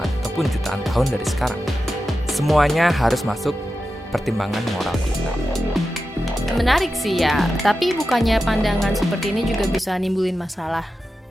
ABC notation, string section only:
X:1
M:4/4
L:1/8
Q:"Swing 16ths" 1/4=147
K:Em
V:1 name="String section"
[G,,D,B,G]8- | [G,,D,B,G]8- | [G,,D,B,G]8 | [E,B,Ge]8- |
[E,B,Ge]8- | [E,B,Ge]8 |]